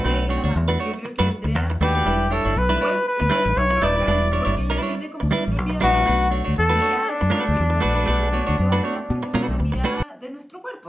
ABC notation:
X:1
M:4/4
L:1/16
Q:"Swing 16ths" 1/4=120
K:Edor
V:1 name="Flugelhorn"
z12 z2 G2- | G2 A2 B4 B4 c2 d2- | d4 z8 z2 F2- | F2 z2 A4 D8- |
D12 z4 |]
V:2 name="Clean electric guitar"
[A,DFB]2 [A,DFc] [A,DFc] z [A,DFB] [A,DFc] z2 [A,DFB]2 z3 [A,DFB] [A,DFB] | [G,DEB]2 [G,DEc] [G,DEc] z [G,DEB] [G,DEc] z3 [G,DEB]2 z2 [G,DEB] [G,DEB] | [G,DEB]2 [G,DEc] [G,DEc] z [G,DEB] [G,DEc] z3 [G,DEB]2 z2 [G,DEB] [G,DEB] | [A,DFB]2 [A,DFc] [A,DFc] z [A,DFB] [A,DFc] z3 [A,DFB]2 z2 [A,DFB] [A,DFB] |
[A,DFB]2 [A,DFc] [A,DFc] z [A,DFB] [A,DFc] z3 [A,DFB]2 z2 [A,DFB] [A,DFB] |]
V:3 name="Fingered electric bass" clef=bass
B,,,3 D,, E,,2 z3 F,, z D,, E,,2 ^D,,2 | E,,,3 G,,, B,,,2 z3 D,, z A,,, B,,,2 ^D,,,2 | E,,,3 G,,, B,,,2 z3 D,, z A,,, B,,,2 ^A,,,2 | B,,,3 D,, E,,2 z3 F,, z D,, E,,2 ^A,,,2 |
B,,,3 D,, F,,2 z2 B,, z B,, B,,, D,, B,,, z2 |]